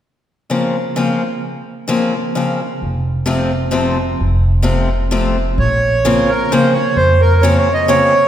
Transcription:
<<
  \new Staff \with { instrumentName = "Accordion" } { \time 3/4 \key bes \minor \tempo 4 = 130 r2. | r2. | r2. | r2. |
des''4. bes'8 c''8 des''8 | c''8 bes'8 \tuplet 3/2 { des''8 des''8 ees''8 } des''4 | }
  \new Staff \with { instrumentName = "Steel-string acoustic guitar" } { \clef bass \time 3/4 \key bes \minor r4 <des f bes c'>8 r8 <des f bes c'>8 r8 | r4 <des f bes c'>8 r8 <des f bes c'>8 r8 | r4 <c f a c'>8 r8 <c f a c'>8 r8 | r4 <c f a c'>8 r8 <c f a c'>8 r8 |
r4 <des f bes c'>8 r8 <des f bes c'>8 r8 | r4 <des f bes c'>8 r8 <des f bes c'>8 r8 | }
  \new Staff \with { instrumentName = "Upright bass" } { \clef bass \time 3/4 \key bes \minor r2. | r2. | f,,2. | f,,2. |
bes,,2 r4 | f,2 r4 | }
>>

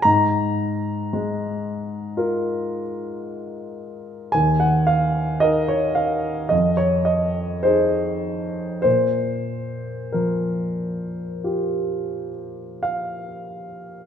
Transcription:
\new Staff \with { instrumentName = "Grand piano" } { \time 4/4 \key aes \major \tempo 4 = 54 << { bes''1 | aes''16 ges''16 f''8 ees''16 des''16 f''8 ees''16 des''16 ees''8 c''4 | c''4 bes'2 f''4 | } \\ { aes,4 aes4 <f' bes'>2 | ees,4 <ees' bes'>4 f,4 <ees' aes'>4 | bes,4 f4 <f' g'>2 | } >> }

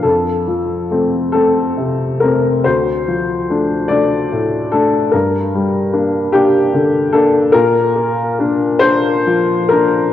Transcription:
<<
  \new Staff \with { instrumentName = "Upright piano" } { \time 6/8 \key d \minor \tempo 4. = 47 a'4. a'4 bes'8 | c''4. d''4 a'8 | bes'4. g'4 a'8 | bes'4. c''4 bes'8 | }
  \new Staff \with { instrumentName = "Upright piano" } { \time 6/8 \key d \minor f,8 f8 <a c'>8 <a c'>8 c8 <a c'>8 | d,8 f8 <a d'>8 <a d'>8 a,8 <a d'>8 | g,8 g8 <bes d'>8 <bes d'>8 d8 <bes d'>8 | bes,8 bes8 <bes d'>8 <bes d'>8 f8 <bes d'>8 | }
>>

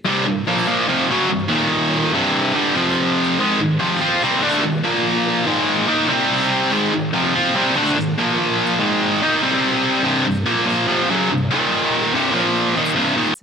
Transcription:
\new Staff \with { instrumentName = "Distorted electric guitar" } { \clef bass \time 4/4 \key c \minor \tempo 4 = 144 <c, g, c>8 <c, g,>8 <bes, f bes>8 <bes, f bes>8 <f, c f>8 <fis, des fis>8 <c, g,>8 <ees, bes, ees>8~ | <ees, bes, ees>4 <c, g, c>4 <g, d g>8 <f, c f>4. | <aes, ees aes>8 <aes, ees>8 <f, c f>8 <f c' f'>8 <c g c'>8 <d a d'>8 <aes, ees>8 <bes, f bes>8~ | <bes, f bes>4 <aes, ees aes>4 <ees bes ees'>8 <c g c'>4. |
<aes, ees aes>8 <aes, ees>8 <f, c f>8 <f c' f'>8 <c g c'>8 <d a d'>8 <aes, ees>8 <bes, f bes>8~ | <bes, f bes>4 <aes, ees aes>4 <ees bes ees'>8 <c g c'>4. | <c, g, c>8 <c, g,>8 <bes, f bes>8 <bes, f bes>8 <f, c f>8 <fis, des fis>8 <c, g,>8 <ees, bes, ees>8~ | <ees, bes, ees>4 <c, g, c>8 <bes, f bes>4 <ees, bes, ees>8 <c, g, c>8 <ees, bes, ees>8 | }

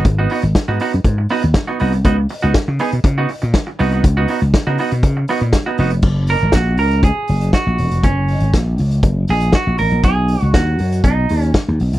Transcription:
<<
  \new Staff \with { instrumentName = "Clean electric guitar" } { \time 4/4 \key fis \major \tempo 4 = 120 r16 <b dis' fis'>16 <b dis' fis'>16 r8 <b dis' fis'>16 <b dis' fis'>16 r8. <b dis' fis'>16 r8 <b dis' fis'>16 <b dis' fis'>16 r16 | <b dis' fis'>16 r8 <b dis' fis'>16 r8 <b dis' gis'>16 r8 <b dis' fis'>16 r4 <b dis' fis'>16 <b dis' fis'>16 | r16 <b dis' fis'>16 <b dis' fis'>16 r8 <b dis' fis'>16 <b dis' fis'>16 r8. <b dis' fis'>16 r8 <b dis' fis'>16 <b dis' fis'>16 r16 | r8 ais'8 fis'8 ais'8 gis'4 fis'4 |
cis'4 r4. gis'8 fis'8 ais'8 | gis'4 fis'4 dis'4 r4 | }
  \new Staff \with { instrumentName = "Slap bass" } { \clef bass \time 4/4 \key fis \major gis,,8 r16 gis,,16 r16 gis,16 r16 fis,16 gis,8 r16 dis,16 r8 bis,,8 | cis,8 r16 cis,16 r16 cis16 r16 b,16 cis8 r16 ais,16 r8 bis,,8 | cis,8 r16 cis,16 r16 cis16 r16 b,16 cis8 r16 ais,16 r8 eis,,8 | fis,,8. gis,,16 ais,,8 cis,8. r16 fis,,8 r16 ais,,16 e,,16 eis,,16 |
fis,,8. gis,,16 ais,,8 cis,8 fis,,8 ais,,8 r16 ais,,16 a,,16 ais,,16 | b,,8. cis,16 dis,8 fis,8 b,,8 dis,8 r16 dis,16 b,,16 bis,,16 | }
  \new DrumStaff \with { instrumentName = "Drums" } \drummode { \time 4/4 <hh bd>8 hho16 hh16 <hh bd sn>8 hho16 hh16 <hh bd>8 hho16 hh16 <hh bd sn>8 hho16 hh16 | <hh bd>8 hho16 hh16 <hh bd sn>8 hho16 hh16 <hh bd>8 hho16 hh16 <hh bd sn>8 hho16 hh16 | <hh bd>8 hho16 hh16 <hh bd sn>8 hho16 hh16 <hh bd>8 hho16 hh16 <hh bd sn>8 hho16 hh16 | <cymc bd>8 hho16 hh16 <hh bd sn>8 hho16 hh16 <hh bd>8 hho16 hh16 <hh bd sn>8 hho16 hh16 |
<hh bd>8 hho16 hh16 <hh bd sn>8 hho16 hh16 <hh bd>8 hho16 hh16 <hh bd sn>8 hho16 hh16 | <hh bd>8 hho16 hh16 <hh bd sn>8 hho16 hh16 <hh bd>8 hho16 hh16 <hh bd sn>8 hho16 hh16 | }
>>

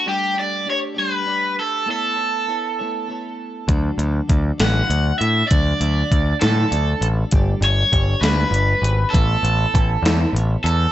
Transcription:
<<
  \new Staff \with { instrumentName = "Overdriven electric guitar" } { \time 6/8 \key d \major \tempo 4. = 66 g'8 d''8 cis''8 b'4 a'8 | a'2 r4 | r4. fis''4 e''8 | d''4. a'4 r8 |
r8 cis''4 b'4. | a'2 r8 a'8 | }
  \new Staff \with { instrumentName = "Clean electric guitar" } { \time 6/8 \key d \major <g a d' g' d''>8 <d' g' d''>8 <a d' g' d''>8 <g a d' g' d''>8 <a d' g' d''>4 | <a b e' a' cis''>8 <e' a' cis''>8 <b e' a' cis''>8 <a b e' a' cis''>8 <b e' a' cis''>4 | <d fis a d' fis' d''>8 <a d' fis' d''>8 <a d' fis' d''>8 <d fis a d' fis' d''>8 <a d' fis' d''>4 | <d fis a d' fis' d''>8 <a d' fis' d''>8 <a d' fis' d''>8 <d fis a d' fis' d''>8 <a d' fis' d''>4 |
<g a d' g' d''>8 <d' g' d''>8 <a d' g' d''>8 <g a d' g' d''>8 <a d' g' d''>4 | <a b e' a' cis''>8 <e' a' cis''>8 <b e' a' cis''>8 <a b e' a' cis''>8 <b e' a' cis''>4 | }
  \new Staff \with { instrumentName = "Picked electric bass" } { \clef bass \time 6/8 \key d \major r2. | r2. | d,8 d,8 d,8 a,,8 d,8 a,8 | d,8 d,8 d,8 a,8 d,8 a,,8 |
g,,8 g,,8 g,,8 d,8 g,,8 gis,,8 | a,,8 a,,8 a,,8 e,8 a,,8 e,8 | }
  \new DrumStaff \with { instrumentName = "Drums" } \drummode { \time 6/8 r4. r4. | r4. r4. | <hh bd>8 hh8 <hh bd>8 <hh sn>8 hh8 hh8 | <hh bd>8 hh8 <hh bd>8 <hh sn>8 hh8 hh8 |
<hh bd>8 hh8 <hh bd>8 <hh sn>8 hh8 hh8 | <hh bd>8 hh8 <hh bd>8 <hh sn>8 hh8 hh8 | }
>>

